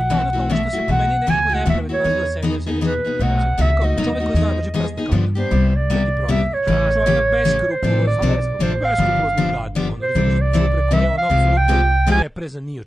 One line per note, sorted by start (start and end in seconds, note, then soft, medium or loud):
0.00 0.65 B1 medium
0.00 0.54 F#5 medium
0.10 0.21 B2 medium
0.10 0.21 E3 medium
0.10 0.22 A3 medium
0.10 0.22 E4 medium
0.10 0.22 F#4 medium
0.33 0.49 A3 soft
0.33 0.49 E4 medium
0.33 0.48 F#4 medium
0.50 0.60 B2 medium
0.50 0.61 E3 medium
0.50 0.61 A3 medium
0.50 0.61 E4 medium
0.50 0.61 F#4 medium
0.50 0.90 E5 medium
0.73 0.88 A3 soft
0.73 0.88 E4 soft
0.73 0.87 F#4 medium
0.88 1.19 B1 medium
0.88 1.09 B2 medium
0.88 1.09 E3 medium
0.88 1.09 A3 medium
0.88 1.09 E4 medium
0.88 1.10 F#4 medium
0.88 1.31 F#5 medium
1.27 1.60 C#2 medium
1.27 1.38 B2 medium
1.27 1.38 E3 medium
1.27 1.38 A3 medium
1.27 1.38 E4 medium
1.27 1.39 F#4 medium
1.27 1.56 G#5 loud
1.50 1.65 A3 soft
1.50 1.65 E4 soft
1.50 1.64 F#4 medium
1.54 1.67 F#5 medium
1.66 1.99 D#2 medium
1.66 1.77 B2 medium
1.66 1.77 E3 medium
1.66 1.77 A3 medium
1.66 1.77 E4 medium
1.66 1.77 F#4 medium
1.70 1.79 E5 medium
1.89 2.04 A3 soft
1.89 2.04 E4 medium
1.89 2.03 F#4 medium
1.93 2.36 C#5 medium
2.04 2.97 E2 medium
2.04 2.25 E3 medium
2.04 2.25 B3 medium
2.04 2.26 D#4 medium
2.04 2.26 G#4 medium
2.43 2.54 E3 medium
2.43 2.54 B3 medium
2.43 2.54 D#4 medium
2.43 2.55 G#4 medium
2.66 2.80 B3 soft
2.66 2.81 D#4 medium
2.66 2.81 G#4 medium
2.81 2.92 E3 medium
2.81 2.93 B3 medium
2.81 2.93 D#4 medium
2.81 2.93 G#4 medium
2.87 3.24 B4 medium
3.05 3.20 B3 medium
3.05 3.20 D#4 soft
3.05 3.19 G#4 soft
3.19 3.51 B1 medium
3.19 3.41 B2 medium
3.19 3.41 F#3 medium
3.19 3.41 A3 medium
3.19 3.41 D#4 medium
3.19 3.42 F#4 medium
3.19 3.63 F#5 medium
3.58 3.91 C#2 medium
3.58 3.69 B2 medium
3.58 3.69 F#3 medium
3.58 3.70 A3 medium
3.58 3.70 D#4 medium
3.58 3.70 F#4 loud
3.58 3.86 E5 loud
3.81 3.97 A3 soft
3.81 3.97 D#4 medium
3.81 3.96 F#4 medium
3.81 5.15 D#5 medium
3.97 4.30 D#2 medium
3.97 4.08 B2 medium
3.97 4.09 F#3 medium
3.97 4.09 A3 medium
3.97 4.09 D#4 medium
3.97 4.09 F#4 medium
4.20 4.36 A3 soft
4.20 4.35 D#4 medium
4.20 4.35 F#4 medium
4.34 4.97 E2 medium
4.34 4.56 E3 medium
4.34 4.57 G#3 medium
4.34 4.57 B3 medium
4.34 4.57 D#4 medium
4.34 4.57 G#4 medium
4.74 4.85 E3 medium
4.74 4.86 G#3 medium
4.74 4.85 B3 medium
4.74 4.86 D#4 medium
4.74 4.86 G#4 medium
4.97 5.11 B3 soft
4.97 5.12 D#4 soft
4.97 5.12 G#4 medium
5.12 5.43 G2 medium
5.12 5.23 D3 medium
5.12 5.24 F3 medium
5.12 5.24 B3 medium
5.12 5.24 D4 medium
5.12 5.24 G4 medium
5.35 5.50 B3 soft
5.35 5.51 D4 medium
5.35 5.51 G4 medium
5.35 5.68 C5 medium
5.51 6.44 C2 medium
5.51 5.72 C3 medium
5.51 5.72 G3 medium
5.51 5.72 B3 medium
5.51 5.73 E4 medium
5.51 5.73 G4 medium
5.68 5.77 C5 medium
5.76 6.29 D5 medium
5.90 6.01 C3 medium
5.90 6.02 G3 medium
5.90 6.01 B3 medium
5.90 6.02 E4 medium
5.90 6.02 G4 medium
6.28 6.40 C3 medium
6.28 6.40 G3 medium
6.28 6.40 B3 medium
6.28 6.40 E4 loud
6.28 6.40 G4 medium
6.28 6.55 E5 medium
6.54 7.72 C#5 medium
6.67 7.60 A1 medium
6.67 6.88 C#3 medium
6.67 6.88 E3 medium
6.67 6.89 A3 medium
6.67 6.89 C#4 medium
6.67 6.89 G4 medium
7.06 7.17 C#3 medium
7.06 7.17 E3 medium
7.06 7.18 A3 medium
7.06 7.18 C#4 medium
7.06 7.18 G4 loud
7.45 7.56 C#3 medium
7.45 7.56 E3 loud
7.45 7.56 A3 medium
7.45 7.56 C#4 loud
7.45 7.56 G4 medium
7.71 8.07 C5 medium
7.83 8.14 A1 medium
7.83 8.04 C3 medium
7.83 8.04 F3 medium
7.83 8.04 C4 medium
7.83 8.05 D4 medium
7.83 8.05 A4 medium
8.07 8.64 D5 medium
8.21 8.54 B1 medium
8.21 8.33 C3 medium
8.21 8.33 F3 medium
8.21 8.34 C4 loud
8.21 8.34 D4 medium
8.21 8.34 A4 medium
8.59 8.93 A1 medium
8.59 8.71 C3 medium
8.59 8.72 F3 medium
8.59 8.72 C4 medium
8.59 8.72 D4 medium
8.59 8.72 A4 medium
8.59 8.84 C5 medium
8.85 9.67 F5 loud
8.98 9.91 G1 loud
8.98 9.20 D3 medium
8.98 9.20 F3 medium
8.98 9.20 B3 medium
8.98 9.20 D4 medium
8.98 9.20 G4 medium
9.37 9.49 D3 medium
9.37 9.49 F3 medium
9.37 9.49 B3 medium
9.37 9.49 D4 medium
9.37 9.49 G4 medium
9.75 9.87 D3 medium
9.75 9.87 F3 medium
9.75 9.87 B3 medium
9.75 9.87 D4 medium
9.75 9.87 G4 medium
10.02 10.43 C5 medium
10.15 11.07 C2 medium
10.15 10.36 C3 medium
10.15 10.36 E3 medium
10.15 10.36 G3 medium
10.15 10.36 C4 medium
10.15 10.36 E4 medium
10.15 10.36 A4 medium
10.41 10.95 D5 medium
10.53 10.64 C3 medium
10.53 10.65 E3 medium
10.53 10.65 G3 medium
10.53 10.65 C4 medium
10.53 10.65 E4 medium
10.53 10.65 A4 medium
10.91 11.02 C3 medium
10.91 11.03 E3 medium
10.91 11.03 G3 medium
10.91 11.03 C4 medium
10.91 11.03 E4 medium
10.91 11.03 A4 loud
10.91 11.16 E5 medium
11.18 11.58 F5 loud
11.30 12.23 C2 medium
11.30 11.51 C3 medium
11.30 11.51 G#3 medium
11.30 11.51 C4 medium
11.30 11.51 F4 medium
11.30 11.52 G4 medium
11.57 12.09 G5 loud
11.68 11.79 C3 medium
11.68 11.80 G#3 medium
11.68 11.80 C4 medium
11.68 11.80 F4 medium
11.68 11.80 G4 loud
12.07 12.18 C3 medium
12.07 12.18 G#3 medium
12.07 12.18 C4 medium
12.07 12.19 F4 loud
12.07 12.19 G4 loud
12.12 12.23 G#5 loud